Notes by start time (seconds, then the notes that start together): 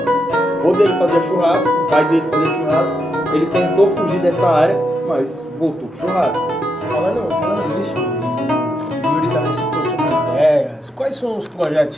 Already playing: E3 G#3 C#4
0.07 B4
0.29 E3 F#3 C#4 A#4
0.74 G#4
0.86 F#4
1.08 D#3 F#3 B3 B4
1.54 C#5
1.65 B4
1.88 E3 G#3 B3 A#4
2.33 G#4
2.45 F#4
2.69 F#2 D#3 B3 G#4
3.13 A#4
3.26 G#4
3.51 F#2 E3 A#3 F#4
3.97 D#4
4.09 C#4
4.32 B2 C#4
4.36 D#3 B3
5.99 E2 E3
6.05 B3 G#4
6.22 A4
6.34 B4
6.49 A4
6.62 G#4
6.81 G#2 E3
6.87 B3 F#4
7.30 E4
7.42 D#4
7.57 B3
7.61 A2 E3
7.67 A3 C#4
7.96 F#4
8.22 E4
8.37 C#4
8.49 D#4
8.91 C#4
9.04 E4
9.22 B2 D#3
9.29 A3 F#4
9.45 G#4
9.57 A4
9.73 G#4
9.85 F#4
9.99 E2 D#4
10.05 E3 G#3
10.11 E4